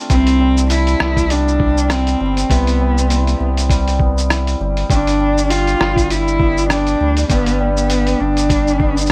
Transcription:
Already playing: D3 A3 C4 F4
0.10 C2 C3 C4 E4, kick, open hi-hat, shaker
0.27 open hi-hat, shaker
0.40 G3
0.57 shaker
0.70 E4, open hi-hat, shaker
0.87 open hi-hat, shaker
1.00 C2 B3, cross-stick
1.17 kick, open hi-hat, shaker
1.30 G3 D4, open hi-hat, shaker
1.48 shaker
1.60 kick
1.78 shaker
1.90 C4 E4, cross-stick, open hi-hat, shaker
2.07 open hi-hat, shaker
2.20 G1 G3
2.37 open hi-hat, shaker
2.50 C2 C3 B3 E4, kick, open hi-hat, shaker
2.67 open hi-hat, shaker
2.80 G3
2.98 shaker
3.10 E4, open hi-hat, shaker
3.27 open hi-hat, shaker
3.40 C2 B3
3.57 open hi-hat, shaker
3.70 G3, kick, open hi-hat, shaker
3.88 open hi-hat, shaker
4.00 B3, kick
4.18 shaker
4.30 E4, cross-stick, open hi-hat, shaker
4.47 open hi-hat, shaker
4.60 G1 G3
4.77 open hi-hat
4.90 G1 G2 D4 G4, kick, open hi-hat, shaker
5.07 open hi-hat, shaker
5.20 G3
5.38 shaker
5.50 F4 G4, open hi-hat, shaker
5.67 open hi-hat, shaker
5.80 G1 B3, cross-stick
5.96 kick, open hi-hat, shaker
6.10 G3 E4, open hi-hat, shaker
6.28 shaker
6.40 B3, kick
6.58 shaker
6.70 D4 G4, cross-stick, open hi-hat, shaker
6.87 open hi-hat, shaker
7.01 D2 G3
7.17 open hi-hat, shaker
7.30 G1 G2 B3 G4, kick, open hi-hat, shaker
7.46 open hi-hat, shaker
7.60 G3
7.77 B3, shaker
7.90 G4, open hi-hat, shaker
8.07 open hi-hat, shaker
8.20 G1 B3 D4
8.37 open hi-hat, shaker
8.50 G3, kick, open hi-hat, shaker
8.68 shaker
8.80 B3, kick
8.97 shaker
9.01 shaker
9.06 shaker

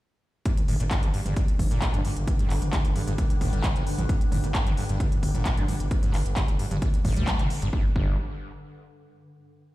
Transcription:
0.46 G2 D3, kick, closed hi-hat
0.57 closed hi-hat, mid tom
0.68 G1 A2, open hi-hat
0.80 G1 A#2, closed hi-hat
0.91 G2, kick, clap, closed hi-hat, mid tom
1.03 G1 G3, closed hi-hat
1.14 G2, open hi-hat
1.26 G1 G2, closed hi-hat, mid tom
1.36 G2, kick, closed hi-hat
1.48 closed hi-hat
1.59 G1, kick, mid tom, open hi-hat
1.71 G1 A#2, closed hi-hat
1.82 kick, clap, closed hi-hat
1.94 G2 G3, closed hi-hat, mid tom
2.05 G2, open hi-hat
2.17 G1, closed hi-hat
2.27 kick, closed hi-hat, mid tom
2.39 G2, closed hi-hat
2.50 G1, clap, open hi-hat
2.62 G1, closed hi-hat, mid tom
2.73 G2, kick, clap, closed hi-hat
2.85 G1, closed hi-hat
2.96 G2, mid tom, open hi-hat
3.07 G1 G2, closed hi-hat
3.18 A#2, kick, closed hi-hat
3.30 closed hi-hat, mid tom
3.41 G1 A2, kick, open hi-hat
3.53 G1 G3, closed hi-hat
3.64 G2, kick, clap, closed hi-hat, mid tom
3.76 A1 C3, closed hi-hat
3.87 open hi-hat
3.98 A1 G2, closed hi-hat, mid tom
4.09 G2, kick, closed hi-hat
4.21 closed hi-hat
4.32 G1 A2, mid tom, open hi-hat
4.44 G1 A#2, closed hi-hat
4.55 G2, kick, clap, closed hi-hat
4.67 G1 G3, closed hi-hat, mid tom
4.77 G2, open hi-hat
4.89 G1 G2, closed hi-hat
5.00 G2, kick, closed hi-hat, mid tom
5.12 closed hi-hat
5.23 G1, kick, open hi-hat
5.35 G1 A#2, closed hi-hat, mid tom
5.46 kick, clap, closed hi-hat
5.57 G2 G3, closed hi-hat
5.68 G2, mid tom, open hi-hat
5.80 G1, closed hi-hat
5.91 kick, closed hi-hat
6.03 G2, closed hi-hat, mid tom
6.14 G1, clap, open hi-hat
6.26 G1, closed hi-hat
6.36 G2, kick, clap, closed hi-hat, mid tom
6.48 G1, closed hi-hat
6.59 G2, open hi-hat
6.71 G1 G2, closed hi-hat, mid tom
6.82 A#2, kick, closed hi-hat
6.94 closed hi-hat
7.05 G1 A2, kick, mid tom, open hi-hat
7.16 D2 G3, closed hi-hat
7.27 G2, kick, clap, closed hi-hat
7.39 G1 C3, closed hi-hat, mid tom
7.50 open hi-hat
7.62 G1 G2, closed hi-hat
7.73 G1 G2, kick
7.96 G1 G2, kick

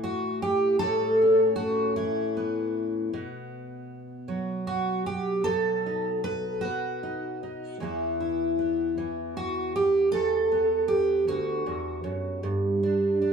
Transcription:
Already playing: A2 E3
0.04 F#4
0.42 G4
0.79 A2 A4
1.22 C#4
1.56 F#4
1.96 E3 E4
2.37 B3
3.13 B2
4.28 F#3
4.67 F#4
5.06 G4
5.44 B2 A4
5.86 D#4
6.24 B4
6.61 B3 F#4
7.03 D#4
7.43 D#4
7.80 E2 E3 B3 E4
8.20 E4
8.59 B3
8.98 E3
9.37 F#4
9.76 G4
10.12 E2 A4
10.52 B3
10.88 G4
11.27 D2 F#4
11.66 E2
12.04 F#2
12.43 G2
12.83 D4
13.22 D4

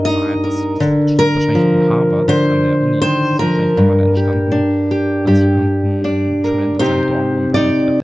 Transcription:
Already playing: G2 A#3 A#4
0.05 D#4 D#5
0.44 A#4
0.80 D3
1.19 A#4
1.55 F3
2.28 D3 C5
3.02 D#3 C5
3.39 F3 A#4
3.77 G2
4.17 G4
4.52 D4
4.91 G4
5.27 G2 G4
6.04 D4 D5
6.44 A#4
6.79 C3 D#4 G4 C5
7.54 D#4 D5

